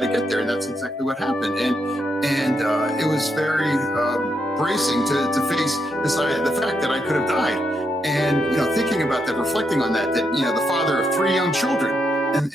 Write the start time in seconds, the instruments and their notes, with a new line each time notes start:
Already playing: bassoon G2, clarinet B3, french horn B3, oboe G4, flute E5
0.29 flute D5
0.75 flute E5
1.19 bassoon G2, french horn D4, clarinet D4, flute D5, oboe D5
1.59 french horn B3, flute B4
1.99 french horn D4, oboe B4, flute D5
2.39 bassoon A2, french horn D4, oboe A4, flute F#5
2.78 french horn C4, flute A5
3.18 french horn D4, flute F#5
3.57 bassoon G2, french horn D4, clarinet E4, oboe B4, flute G5
3.98 french horn B3, flute B5
4.36 french horn D4, oboe C5, flute G5
4.75 bassoon G2, french horn B3, clarinet D4, oboe D5, flute B5
5.15 clarinet C4, french horn D4, flute G5
5.53 french horn B3, clarinet D4, flute B5
5.90 bassoon E2, french horn G3, clarinet E4, oboe B4, flute G5
6.29 french horn B3, flute E5
6.66 french horn G3, oboe G4, flute G5
7.03 bassoon F#2, clarinet D#4, french horn F#4, oboe F#4, flute A5
7.41 french horn D#4, flute B5
7.77 french horn F#4, flute A5
8.15 bassoon E2, clarinet E4, french horn G4, oboe G4, flute G5
8.53 french horn E4, flute E5
8.91 french horn G4, oboe A4, flute G5
9.28 bassoon E2, french horn E4, oboe B4, flute E5
9.66 french horn G4, flute G5
10.03 french horn E4, flute E5
10.40 bassoon C#3, french horn C#4, clarinet F#4, oboe C#5, flute A5
10.78 french horn E4, flute G5
11.16 french horn C#4, oboe A4, flute A5
11.53 bassoon C#3, clarinet E4, french horn E4, oboe G4, flute G5
11.90 french horn C#4, flute A5
12.28 french horn E4, flute G5